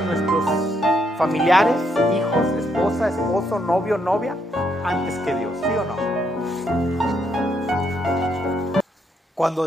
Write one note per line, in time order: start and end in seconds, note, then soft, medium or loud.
0.00 0.11 G2 medium
0.00 0.27 G4 medium
0.00 0.27 A#4 medium
0.00 0.30 D#5 loud
0.12 0.46 G3 medium
0.12 0.46 A#3 medium
0.12 0.46 D#4 medium
0.28 0.48 C6 loud
0.47 0.82 G3 medium
0.47 0.82 A#3 medium
0.47 0.82 D#4 medium
0.47 0.82 D#5 medium
0.47 0.83 G5 medium
0.47 0.85 A#5 medium
0.83 1.21 A2 medium
0.83 1.37 D#5 medium
0.83 1.37 F5 medium
0.83 1.40 A5 loud
1.22 1.57 F3 medium
1.22 1.57 C4 medium
1.22 1.57 D#4 medium
1.39 1.60 G5 loud
1.59 1.94 F3 medium
1.59 1.94 C4 medium
1.59 1.94 D#4 medium
1.59 1.95 A4 medium
1.59 1.95 C5 medium
1.59 1.97 F5 medium
1.96 2.35 A#2 medium
1.96 2.32 F3 medium
1.96 2.33 A#3 medium
1.96 2.33 D4 medium
1.96 2.33 F4 medium
1.96 2.33 A#4 medium
1.96 2.35 D5 loud
2.32 2.75 D#2 medium
2.32 2.72 G3 soft
2.32 2.73 C4 soft
2.32 2.73 D#4 soft
2.32 2.72 C5 medium
2.32 2.73 D#5 medium
2.32 2.75 G5 medium
2.75 3.19 F2 medium
2.75 3.16 A3 soft
2.75 3.17 C4 soft
2.75 3.17 D#4 soft
2.75 3.17 A4 medium
2.75 3.17 C5 medium
2.75 3.19 F5 medium
3.17 3.66 A#2 medium
3.17 3.67 D4 medium
3.17 4.30 F4 medium
3.17 4.33 A#4 medium
3.68 4.09 F3 soft
3.68 4.10 A#3 soft
3.68 4.10 D4 soft
4.13 4.50 F3 soft
4.13 4.50 A#3 soft
4.13 4.50 D4 soft
4.53 5.61 F#1 medium
4.53 5.61 F#2 medium
4.53 4.90 C#5 medium
4.90 5.25 F#3 soft
4.90 5.25 A#3 soft
4.90 5.26 C#4 soft
4.90 5.28 F#5 medium
5.27 5.60 F#3 soft
5.27 5.60 A#3 soft
5.27 5.60 C#4 soft
5.27 5.62 F5 medium
5.63 6.65 F#1 medium
5.63 6.65 F#2 medium
5.63 5.99 D#5 medium
5.98 6.32 F#3 soft
5.98 6.32 B3 soft
5.98 6.17 C#5 medium
6.15 6.50 D#5 medium
6.36 6.65 F#3 soft
6.36 6.65 B3 soft
6.67 7.68 F1 medium
6.67 7.68 F2 medium
6.67 7.01 F5 medium
7.00 7.34 G#3 soft
7.00 7.34 B3 medium
7.00 7.34 C#4 soft
7.00 7.36 A#5 medium
7.34 7.67 G#3 soft
7.34 7.67 B3 medium
7.34 7.67 C#4 medium
7.34 7.69 G#5 medium
7.69 8.74 F#1 medium
7.69 8.73 F#2 medium
7.69 8.05 F#5 loud
8.05 8.39 F#3 medium
8.05 8.39 A#3 medium
8.05 8.39 C#4 medium
8.05 8.24 F5 medium
8.22 8.58 F#5 medium
8.44 8.74 F#3 medium
8.44 8.74 A#3 medium
8.44 8.74 C#4 medium
8.74 8.80 G1 medium
8.74 8.80 G2 medium
8.74 8.80 D5 loud